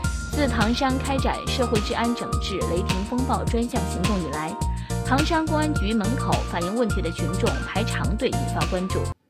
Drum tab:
CC |x---------------|----------------|----------------|----------------|
HH |x-o-x-o-x-o-x-o-|x-o-x-o-x-o-x-o-|x-o-x-o-x-o-x-o-|x-o-x-o-x-o-x-o-|
SH |xxxxxxxxxxxxxxxx|xxxxxxxxxxxxxxxx|xxxxxxxxxxxxxxxx|xxxxxxxxxxxxxxxx|
CP |----x-------x---|----x-------x---|----x-------x---|----x-------x---|
SD |----o-------o---|----o-------o---|----o-------o---|----o-------o---|
BD |o---o---o---o---|o---o---o---o---|o---o---o---o---|o---o---o---o---|